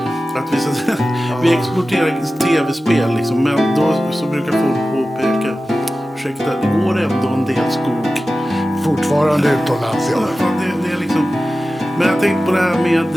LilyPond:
\new Staff \with { instrumentName = "Nylon-string guitar" } { \time 4/4 \key c \major \tempo 4 = 128 << { <b d' g'>4 <b d' g'>2 <b d' g'>8 r8 | <des' f' g'>4 <des' f' g'>8 r8 <des' f' g'>4. <a e' g'>8~ | <a e' g'>4 r8 <a e' g'>4. <a e' g'>8 r8 | <ces' f' g'>4 r8 <ces' f' g'>4. <ces' f' g'>4 |
<e b d'>4 <e b d'>8 <e b d'>4. <e b d'>8 r8 | <e b d'>8 r8 <e b d'>4 <e b d'>4. <e b d'>8~ | <e b d'>4 <e b d'>8 <e b d'>4. <e b d'>4 | } \\ { e2 b,2 | ees2 bes,2 | f2 c2 | des2 aes,2 |
c2 g,2 | c2 g,2 | c2 g,2 | } >> }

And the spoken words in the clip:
Att vi, så, att säga- vi exporterar tv-spel, liksom, men då så brukar folk påpeka ursäkta, det går ändå en del skog. fortfarande utomlands, ja. Ja, det, det är liksom... Men jag tänkte på det här med...